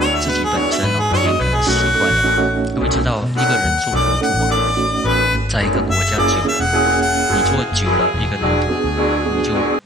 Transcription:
Already playing: D2
0.00 E3 G#3 D4 F#4 C#5
0.15 E5
0.27 G#3 B3 D4 F#4 B4
0.44 G#4
0.54 E3 G#3 D4 F#4 C#5
0.72 E5
0.83 G#2 B4
0.99 G#4
1.10 F#2 E3 G#3 D4 F#4 C#5
1.25 G#3 B3 D4 F#4 D#5
1.40 B1 B4
1.55 G#4
1.67 B1 B2 D#3 A3 C#4 D#4 F#4
1.95 A3 C#4 D#4 A4
2.10 A1
2.23 B2 D#3 A3 C#4 D#4 F#4
2.37 A3 C#4 D#4 F#4
2.80 B1 B2 D#3 A3 C#4
2.94 B1
3.22 B2
3.35 B2 D#3 A3 C#4 F#5
3.64 D#2
3.91 B1 B2 D#3 A3 C#4 D5
4.20 A3 C#4 D#4 A4 F#5
4.34 A1
4.48 B2 D#3 A3 C#4 D5
4.77 A3 C#4 D#4 F#4
5.04 A1 B2 D#3 A3 C#4 B4
5.33 G#1
5.60 F#1 B2 D#3 A3 C#4
5.75 A3 C#4 D#4 F#4
5.89 F#1 A#3 E4 G#4 E5
6.16 F#1 F#3 A#3 C#4 E4 G#4 D5
6.45 A#3 C#4 E4 G#4 E5
6.59 E1 F#5
6.72 F#3 A#3 C#4 E4 G#4
6.87 A#3 C#4 E4
7.02 F#5
7.29 F#1 F#3 A#3 E4 G#4
7.43 F#1
7.72 F#1
7.85 F#3 A#3 E4 G#4
8.13 E1 D4 F#4
8.41 E1 E3 G#3 D4 F#4
8.69 B3 D4 F#4 G#4
8.84 D2
8.97 E3 G#3 D4 F#4
9.26 B3 D4 F#4 G#4
9.54 E3 G#3 D4 F#4

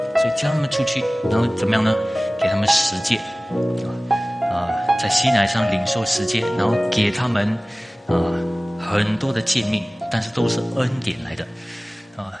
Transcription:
Already playing: C#3 G#3 D#4 E4 G#4 B4 D#5 E5
0.15 E5
0.44 D#5
0.73 C#5
1.01 B4
1.23 F#2 F#3 E4 G#4 A#4
1.31 A#4
1.59 B4
1.86 C#5
2.15 D#5
2.41 E5
2.68 G#5
3.50 B2 F#3 D#4
3.54 A#4 C#5
4.11 G#5
4.42 F5
4.69 F#5
4.89 G#5
5.09 F#5
5.26 F5
5.59 D#5
5.86 C#5
6.15 F#4
6.42 A#4
6.56 F#3 C#4 F#4 B4
6.73 D#5
8.09 F2 F3 D#4 G#4 B4
9.22 C#5
9.62 D#5
10.01 F5
10.38 A#2 F3 D4 G#4 A#4

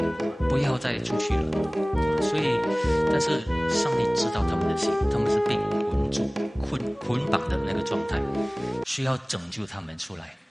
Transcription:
Already playing: E2 B4
0.10 davul high
0.19 G#3 E4, davul high
0.30 davul high
0.39 D#2 B4, davul low
0.64 G3 D#4, davul high
0.85 A#1, davul high
0.98 davul high
1.09 G3 D#4 G#4, davul high
1.30 D#2 G4, davul low
1.53 G3 D#4 G4 G#4, davul high
1.59 G#4
1.64 G4, davul high
1.68 G#4
1.73 G3 D#4 G4, davul high
1.83 davul high
1.93 D#2 A#4, davul low
2.18 G3 D#4 G#4, davul high
2.22 G#4
2.38 A#1 A#4, davul high
2.44 A#4
2.50 davul high
2.64 G3 D#4 B4, davul high
2.68 B4
2.84 D#2 A#4, davul low
2.89 A#4
3.07 G3 D#4, davul high
3.16 davul high
3.26 G3 D#4, davul high
3.37 davul high
3.46 E2 B4, davul low
3.71 G#3 E4 A#4, davul high
3.76 A#4
3.92 B1, davul high
4.05 davul high
4.17 G#3 E4 G#4, davul high
4.22 G#4
4.38 E2 G4, davul low
4.42 G4
4.61 G#3 E4, davul high
4.72 davul high
4.82 G#3 E4 G4, davul high
4.92 davul high
5.01 C#2 G#4, davul low
5.06 G#4
5.15 davul high
5.27 G#3 E4, davul high
5.36 davul high
5.46 G#1, davul high
5.59 davul high
5.72 G#3 E4, davul high
5.82 davul high
5.92 C#2, davul low
6.06 davul high
6.17 G#3 E4, davul high
6.36 G#3 E4, davul high
6.46 davul high
6.55 C#2, davul low
6.68 davul high
6.80 G#3 E4, davul high
6.96 C#5
7.01 G#1 B4, davul high
7.27 G#3 E4, davul high
7.47 C#2 A#4, davul low
7.59 davul high
7.70 G#3 E4, davul high
7.81 davul high
7.91 G#3 E4, davul high
8.11 C#2 G#4, davul low
8.23 G4, davul high
8.35 G#3 E4, davul high
8.56 B1, davul high
8.61 G#4
8.73 A#4

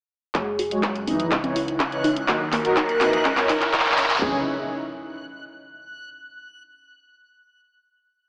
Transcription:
0.35 F#1 F#3 G#3 C#4 F#4 G#4 C#5 F#6, kick, clap, closed hi-hat, riser
0.59 F#4, open hi-hat
0.71 G#3 F#4 C#5, closed hi-hat
0.83 G#4, kick, clap, closed hi-hat
0.95 closed hi-hat
1.07 E3 C#4 D#4 D#5, open hi-hat, high conga
1.20 closed hi-hat, low conga
1.32 C#2 C#3 D#4 E4, kick, clap, closed hi-hat
1.44 E3 D#4 C#5, closed hi-hat, high conga, low conga
1.56 E4, open hi-hat
1.68 closed hi-hat
1.80 C#4, kick, clap, closed hi-hat
1.92 E3 D#4 C#5, closed hi-hat
2.04 D#4, open hi-hat
2.16 closed hi-hat
2.28 D#2 D#3 F#3 D#4 F#4 A#4, kick, clap, closed hi-hat
2.53 A#3 A#4, clap, open hi-hat
2.65 F#3 D#4 A#4, closed hi-hat
2.77 D#4, kick, clap, closed hi-hat
2.89 closed hi-hat
3.01 E3 D#4 F#4 D#5, clap, open hi-hat, high conga
3.13 closed hi-hat, low conga
3.25 C#2 C#3 C#4 E4, kick, clap, closed hi-hat
3.37 E3 D#4 C#5, clap, closed hi-hat, high conga
3.49 D#4, clap, open hi-hat, low conga
3.62 clap, closed hi-hat
3.74 E4, kick, clap, closed hi-hat
3.80 clap
3.86 E3 D#4 C#5, clap, closed hi-hat
3.92 clap
3.98 C#4, clap, open hi-hat
4.04 clap
4.10 clap, closed hi-hat
4.16 clap
4.22 C#2 C#3 E3 C#4 D#4 E4 G#4 C#5, kick, snare, clap, impact

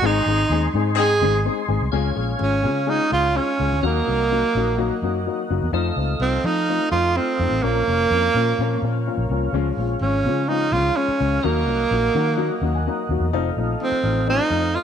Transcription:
Already playing: D#5
0.02 G#1 G#3 C4 D#4 G#4 G#5 C6
0.06 D#4
0.26 G#1 G#3 C4 D#4 G#4
0.49 D#2 G#3 C4 D#4 G#4
0.74 G#2 G#3 C4 D#4 G#4
0.95 C4 D#4 G#4
0.99 G#3 D#4
1.21 G#1 G#3 C4 D#4 G#4
1.45 G#3 C4 D#4 G#4
1.68 G#1 G#3 C4 D#4 G#4
1.81 C2
1.92 C#2 G#3 C#4 F4 G#4 C#5 F5 G#5
2.15 A#1 G#3 C#4 F4 G#4
2.38 G#1 G#3 C#4 F4 G#4
2.63 C#3 G#3 C#4 F4 G#4
2.87 G#3 C#4 D#4 F4 G#4
3.10 C#2 G#3 C#4 F4 G#4
3.35 G#3 C#4 F4 G#4
3.59 C#2 G#3 C#4 F4 G#4
3.71 D2
3.83 D#2 F#3 A#3 D#4 F#4 A#4 D#5 F#5
4.07 C2 F#3 A#3 D#4 F#4
4.31 F#3 A#3 D#4 F#4
4.55 A#1 F#3 A#3 D#4 F#4
4.78 F#3 A#3 D#4 F#4
5.02 F#2 F#3 A#3 D#4 F#4
5.27 F#3 A#3 D#4 F#4
5.50 F#1 F#3 A#3 D#4 F#4
5.62 E2
5.72 F2 A3 C4 D#4 F4 A4 D#5 F5
5.96 C#2 A3 C4 D#4 F4
6.20 C2 A3 C4 D#4 F4
6.44 F3 A3 C4 D#4 F4
6.69 A3 C4 D#4 F4
6.92 F2 A3 C4 D#4 F4
7.17 A3 C4 D#4 F4
7.39 F2 A3 C4 D#4 F4
7.51 A1
7.63 A#1 F3 A#3 C#4 F4 A#4 C#5
7.87 F1 F3 A#3 C#4 F4
8.11 F2 F3 A#3 C#4 F4
8.34 A#2 F3 A#3 C#4 F4
8.58 A#2 F3 A#3 C#4 F4
8.82 A#2 F3 A#3 C#4 F4
9.07 F3 A#3 C#4 F4
9.17 A#1
9.30 C2 F3 A#3 C#4 F4
9.52 C#2 F3 G#3 C#4 F4 G#4
9.77 A#1 F3 G#3 C#4 F4
10.01 G#1 F3 G#3 C#4 F4
10.25 C#3 F3 G#3 C#4 F4
10.49 F3 G#3 C#4 D#4 F4
10.72 C#2 F3 G#3 C#4 F4
10.96 F3 G#3 C#4 F4
11.08 muted fingered electric bass stroke
11.20 C#2 F3 G#3 C#4 F4
11.43 D#2 F#3 A#3 D#4 F#4 A#4 D#5 F#5
11.67 C2 F#3 A#3 D#4 F#4
11.91 A#1 F#3 A#3 D#4 F#4
12.15 D#3 F#3 A#3 D#4 F#4 F#5
12.28 F5
12.37 F#3 A#3 D#4 F#4 F#5
12.61 D#2 F#3 A#3 D#4 F#4
12.75 G#5
12.87 F#3 A#3 D#4 F#4 A#5
13.09 D#2 F#3 A#3 D#4 F#4
13.20 E2
13.32 F1 F3 A3 C4 D#4 A4 F5
13.57 A#1 F3 A3 C4 D#4
13.81 F3 A3 C4 D#4
13.92 muted fingered electric bass stroke
14.03 A1 F3 A3 C4 D#4
14.27 F3 A3 C4 D#4
14.50 F2 F3 A3 C4 D#4
14.75 F3 A3 C4 D#4 F4

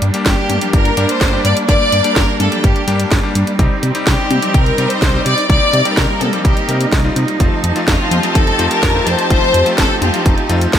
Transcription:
Already playing: G3 A#3 D4 G4
0.02 G2, closed hi-hat
0.14 G3 A#3 D4 G4, closed hi-hat
0.26 G1 G4, kick, snare, closed hi-hat
0.50 G2, closed hi-hat, high tom
0.61 G3 A#3 D4 G4, closed hi-hat
0.73 G1 A#4, kick, closed hi-hat
0.85 closed hi-hat
0.97 G2 G3 A#3 D4 G4, closed hi-hat
1.09 C5, closed hi-hat
1.21 G1, kick, snare, closed hi-hat
1.33 G3 A#3 D4 G4
1.45 G2 D5, closed hi-hat
1.57 closed hi-hat
1.68 G1 G3 A#3 D4 G4 D5, kick, closed hi-hat
1.92 G2, closed hi-hat
2.04 G3 A#3 D4 G4, closed hi-hat
2.16 G1 A#4, kick, snare, closed hi-hat
2.40 G2 A4, closed hi-hat, high tom
2.52 G3 A#3 D4 G4, closed hi-hat
2.64 G1 G4, kick, closed hi-hat
2.76 closed hi-hat
2.88 G2 G3 A#3 D4 G4, closed hi-hat
3.00 closed hi-hat
3.11 G1, kick, snare, closed hi-hat
3.23 G3 A#3 D4 G4
3.35 G2, closed hi-hat
3.47 closed hi-hat
3.59 C2 G3 C4 D#4 G4, kick, closed hi-hat
3.83 C3, closed hi-hat
3.95 G3 C4 D#4 G4, closed hi-hat
4.07 C2 G4, kick, snare, closed hi-hat
4.31 C3, closed hi-hat, high tom
4.42 G3 C4 D#4 G4, closed hi-hat
4.54 C2 A#4, kick, closed hi-hat
4.66 closed hi-hat
4.78 C3 G3 C4 D#4 G4, closed hi-hat
4.90 C5, closed hi-hat
5.02 C2, kick, snare, closed hi-hat
5.14 G3 C4 D#4 G4
5.26 C3 D5, closed hi-hat
5.38 closed hi-hat
5.50 C2 G3 A#3 C4 D#4 G4 D5, kick, closed hi-hat
5.73 C3, closed hi-hat
5.85 G3 C4 D#4 G4, closed hi-hat
5.97 C2 A#4, kick, snare, closed hi-hat
6.21 C3 A4, closed hi-hat, high tom
6.33 G3 C4 D#4 G4, closed hi-hat
6.45 C2 G4, kick, closed hi-hat
6.57 closed hi-hat
6.69 C3 G3 C4 D#4 A#4, closed hi-hat
6.81 closed hi-hat
6.92 C2, kick, snare, closed hi-hat
7.04 G3 C4 D#4 F4
7.16 C3, closed hi-hat
7.28 closed hi-hat
7.40 F1 F3 A3 C4 D#4 F4 G4 A5, kick, closed hi-hat
7.64 F2, closed hi-hat
7.76 A3 C4 D#4 F4, closed hi-hat
7.88 F1 F4, kick, snare, closed hi-hat
8.11 F2, closed hi-hat, high tom
8.23 A3 C4 D#4 F4, closed hi-hat
8.35 F1 A4, kick, closed hi-hat
8.47 closed hi-hat
8.59 F2 A3 C4 D#4 F4, closed hi-hat
8.71 A#4, closed hi-hat
8.83 F1, kick, snare, closed hi-hat
8.95 A3 C4 D#4 F4
9.07 F2 C5, closed hi-hat
9.19 closed hi-hat
9.30 F1 A3 C4 D#4 F4 C5, kick, closed hi-hat
9.54 F2, closed hi-hat
9.66 A3 C4 D#4 F4, closed hi-hat
9.78 F1 A4, kick, snare, closed hi-hat
10.02 F2 F4, closed hi-hat, high tom
10.14 A3 C4 D#4 F4, closed hi-hat
10.26 F1 D#4, kick, closed hi-hat
10.38 closed hi-hat
10.49 F2 A3 C4 D#4 F4, closed hi-hat
10.61 closed hi-hat
10.73 F1, kick, snare, closed hi-hat

